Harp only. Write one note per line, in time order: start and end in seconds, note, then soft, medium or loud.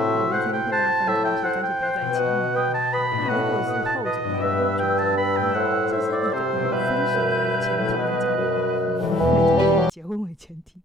0.00 2.12 A2 medium
0.00 2.14 C4 soft
0.00 1.53 E4 soft
0.00 2.09 F#4 soft
0.00 1.57 A4 soft
0.00 2.19 C5 soft
2.01 3.23 B2 medium
2.05 3.15 B3 soft
2.10 3.19 F#4 soft
2.14 3.24 D#5 soft
3.12 4.35 A2 medium
3.16 4.28 B3 soft
3.21 4.39 F#4 soft
3.25 4.41 D#5 soft
4.24 5.47 G2 soft
4.29 5.50 B3 soft
4.34 5.52 G4 soft
4.38 5.49 E5 soft
5.37 6.66 A2 soft
5.41 6.68 A3 soft
5.46 6.63 E4 soft
5.51 6.67 E5 soft
6.55 7.79 B2 soft
6.60 7.93 G3 soft
6.64 7.95 E4 soft
6.69 7.97 E5 soft
7.80 9.13 B2 soft
7.84 9.15 F#3 soft
7.89 9.17 F#4 soft
7.93 9.20 D#5 soft
9.03 9.90 E3 soft
9.07 9.90 G3 soft
9.11 9.90 E4 soft
9.16 9.90 B4 soft